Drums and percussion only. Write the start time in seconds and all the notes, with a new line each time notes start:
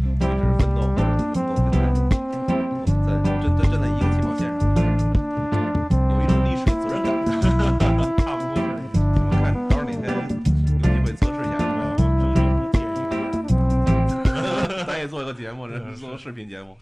0.21 closed hi-hat, low conga
0.59 kick, cross-stick, closed hi-hat, high conga
0.82 closed hi-hat
0.97 closed hi-hat, high conga
1.19 closed hi-hat, high conga
1.34 closed hi-hat, low conga
1.56 closed hi-hat
1.73 closed hi-hat, low conga
1.95 closed hi-hat
2.11 kick, cross-stick, closed hi-hat, high conga
2.33 closed hi-hat
2.48 closed hi-hat, high conga, low conga
2.86 closed hi-hat, low conga
3.24 closed hi-hat, low conga
3.62 kick, cross-stick, closed hi-hat, high conga
3.86 closed hi-hat
4.01 closed hi-hat, high conga
4.22 closed hi-hat, high conga
4.38 closed hi-hat, low conga
4.60 closed hi-hat
4.76 closed hi-hat, low conga
4.99 closed hi-hat
5.15 kick, high tom, high conga
5.37 mid tom
5.52 mid tom, high conga, low conga
5.75 floor tom
5.90 closed hi-hat, low conga
6.28 closed hi-hat, low conga
6.66 kick, cross-stick, closed hi-hat, high conga
6.89 closed hi-hat
7.04 closed hi-hat, high conga
7.26 closed hi-hat, high conga
7.42 closed hi-hat, low conga
7.63 closed hi-hat
7.80 closed hi-hat, low conga
8.03 closed hi-hat
8.18 kick, cross-stick, closed hi-hat
8.40 closed hi-hat
8.56 closed hi-hat, high conga, low conga
8.94 closed hi-hat, low conga
9.16 kick
9.32 closed hi-hat, low conga
9.70 kick, cross-stick, closed hi-hat, high conga
9.93 closed hi-hat
10.08 closed hi-hat, high conga
10.29 closed hi-hat, high conga
10.45 closed hi-hat, low conga
10.67 closed hi-hat
10.83 closed hi-hat, low conga
11.06 closed hi-hat
11.22 kick, cross-stick, closed hi-hat
11.44 closed hi-hat
11.59 closed hi-hat, high conga, low conga
11.98 closed hi-hat, low conga
12.35 closed hi-hat, low conga
12.73 kick, cross-stick, closed hi-hat, high conga
12.96 closed hi-hat
13.11 closed hi-hat, high conga
13.33 closed hi-hat, high conga
13.48 closed hi-hat, low conga
13.70 closed hi-hat
13.87 closed hi-hat, low conga
14.09 closed hi-hat
14.25 kick, cross-stick, closed hi-hat
14.47 closed hi-hat